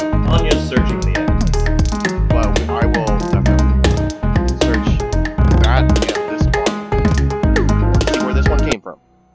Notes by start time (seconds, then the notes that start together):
0.00 D#4, closed hi-hat
0.12 G#1 G#3
0.25 D#1, kick
0.28 kick
0.31 kick
0.33 kick
0.36 G#4, kick, closed hi-hat
0.51 D#2 D#4, snare, closed hi-hat
0.77 G#1 G#3, kick, mid tom, percussion blips
0.89 F#3, closed hi-hat
1.02 G#1, closed hi-hat
1.15 D#4, closed hi-hat, percussion blips
1.28 D#1 G#3, kick
1.41 closed hi-hat, mid tom
1.47 closed hi-hat
1.53 G#4, closed hi-hat
1.60 closed hi-hat
1.66 D#4, percussion blips
1.79 kick, closed hi-hat
1.85 closed hi-hat
1.89 closed hi-hat
1.92 G#3, closed hi-hat
2.00 closed hi-hat
2.05 F#3, closed hi-hat, percussion blips
2.09 closed hi-hat
2.18 G#1
2.30 D#1 D#4, kick
2.43 G#3, closed hi-hat
2.56 D#2, snare, closed hi-hat, percussion blips
2.69 G#4
2.82 G#1 D#4, kick
2.94 mid tom, percussion blips
3.07 F1 G#3, closed hi-hat
3.20 F3, closed hi-hat
3.23 closed hi-hat
3.25 closed hi-hat
3.28 closed hi-hat
3.31 C2, kick, closed hi-hat
3.46 D#4, closed hi-hat, mid tom, percussion blips
3.48 mid tom
3.51 mid tom
3.54 mid tom
3.56 G#3, closed hi-hat, mid tom
3.84 G#4, kick, snare, closed hi-hat, percussion blips
3.88 kick
3.91 kick, closed hi-hat
3.94 D#4, kick
3.97 kick, closed hi-hat
4.00 kick
4.04 kick
4.07 kick, closed hi-hat
4.23 F1 G#3
4.36 C2 F3, kick, percussion blips
4.48 closed hi-hat
4.61 C2 D#4, snare, closed hi-hat
4.74 G#3, percussion blips
4.87 F1, kick, mid tom
5.00 G#4, closed hi-hat
5.13 F1 D#4, closed hi-hat
5.25 percussion blips
5.38 C2 G#3, kick
5.41 kick
5.45 kick
5.48 kick
5.51 F3, kick, closed hi-hat, mid tom
5.54 kick
5.57 kick
5.61 kick, closed hi-hat, percussion blips
5.77 D#4
5.89 G#3, kick, closed hi-hat
5.96 snare, closed hi-hat
6.02 snare, closed hi-hat
6.09 snare
6.15 G#4, closed hi-hat, percussion blips
6.28 D#4
6.41 F1, kick
6.54 G#4, closed hi-hat, percussion blips
6.66 G#3, snare, closed hi-hat
6.92 F1 G#4, kick
6.98 kick
7.05 G#3, kick, closed hi-hat, mid tom, percussion blips
7.08 closed hi-hat
7.11 kick, closed hi-hat
7.14 C#2 F6, closed hi-hat
7.18 closed hi-hat, percussion blips
7.30 G#4, closed hi-hat
7.43 G#1 D#4, kick
7.56 closed hi-hat, mid tom, percussion blips
7.69 G#3, closed hi-hat
7.82 F3
7.95 kick, closed hi-hat
8.01 snare, closed hi-hat
8.07 D#4, snare, percussion blips
8.14 snare
8.20 G#3, closed hi-hat
8.33 C#2
8.46 G#1 G#4, kick, percussion blips
8.59 D#4, closed hi-hat